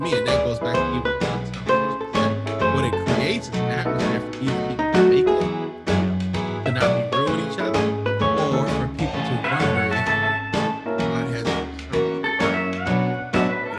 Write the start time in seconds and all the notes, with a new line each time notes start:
Already playing: E2 G#3 B3 E4 G#4 B4 C5
0.12 B4
0.27 D2 E3 B3 E4 G#4 D5, kick, snare, hi-hat pedal, ride
0.59 G#3 B3 E4 G#4 B4, muted upright bass stroke
0.74 C#2 E3 B3 E4 G#4 C5, kick, ride
1.05 B4
1.20 B1 E3 B3 E4 G#4, kick, snare, hi-hat pedal, ride
1.53 ride
1.66 A1 C#3 E3 A3 C#4 G#4 C5, kick, ride
2.01 A4
2.13 G#1 C#3 E3 A3 C#4 G#4 C#5, kick, snare, hi-hat pedal, ride
2.46 A3 C#4 E4 G#4 A4, ride
2.59 F#1 C#3 E3 A3 C#4 G#4 C5, kick
2.93 A4
3.06 E1 C#3 E3 A3 C#4 E4 G#4 B4, kick, snare, hi-hat pedal, ride
3.52 B1 B2 F#3 A3 D#4 F#4, kick, ride
3.85 A3 B3 D#4 F#4 A4
3.99 A1 B2 F#3 A3 D#4 F#4, kick, snare, hi-hat pedal, ride
4.33 ride
4.46 C#2 B2 F#3 A3 D#4 F#4, kick, ride
4.79 D#4
4.93 D#2 B2 F#3 A3 D#4 F#4, kick, snare, hi-hat pedal, ride
5.26 G#3 B3 E4 F#4 G#4
5.40 E2 E3 F#3 B3 E4 G#4, kick, ride
5.86 F#2 E3 F#3 B3 E4 G#4, kick, snare, hi-hat pedal, ride
6.20 ride
6.33 G#2 E3 F#3 B3 E4 G#4, kick, ride
6.66 E5
6.80 B2 E3 F#3 B3 E4 G#4 D5, kick, snare, hi-hat pedal, ride
7.12 C#5, muted upright bass stroke, ride
7.26 A2 C#3 E3 A3 C#4 G#4 B4, kick, ride
7.59 A3 C#4 E4 G#4 A4
7.73 G#2 C#3 E3 A3 C#4 G#4, kick, snare, hi-hat pedal, ride
8.06 B4
8.19 E2 C#3 E3 A3 C#4 G#4 C#5, mid tom
8.36 snare
8.51 A3 C#4 E4 G#4 A4, mid tom
8.66 C#2 C#3 E3 A3 C#4 G#4, snare, hi-hat pedal
8.98 kick, crash
9.13 A1 C#3 E3 A3 C#4 A4, kick
9.44 C#5 F#5
9.59 F#1 C#3 E3 A3 C#4 E4 A4 C#5 F#5, kick, snare, hi-hat pedal, ride
9.75 C#5 F#5
9.91 E5 A5, ride
10.05 G#1 C#3 E3 A3 C#4 A4 E5 A5, kick, ride
10.22 E5 A5
10.37 A5
10.53 A1 C#3 E3 A3 C#4 A4, kick, snare, hi-hat pedal, ride
10.85 A#3 C#4 E4 F#4 A#4
10.98 A#1 E3 A#3 C#4 F#4 A#4, kick, ride
11.45 D2 E3 A#3 C#4 F#4 A#4, kick, snare, hi-hat pedal, ride
11.79 ride
11.92 E2 E3 A#3 C#4 F#4 A#4, kick, ride
12.24 A4
12.39 F#2 E3 A#3 C#4 E4 F#4 A#4 C#5, kick, snare, hi-hat pedal, ride
12.54 E5
12.72 F#5, ride
12.85 B2 F#3 B3 C#4 D4 F#4 B4 C#5, kick, ride
13.20 muted upright bass stroke
13.33 A2 B2 F#3 B3 C#4 D4 F#4 C#5 D5 E5, kick, snare, hi-hat pedal, ride
13.49 B4
13.65 B4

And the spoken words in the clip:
me. And that goes back to even the tongues conversation is that what it creates is an atmosphere for either people to fake it, yeah. To not be real with each other, or for people to wonder if God, God has for some reason forgotten about them. And if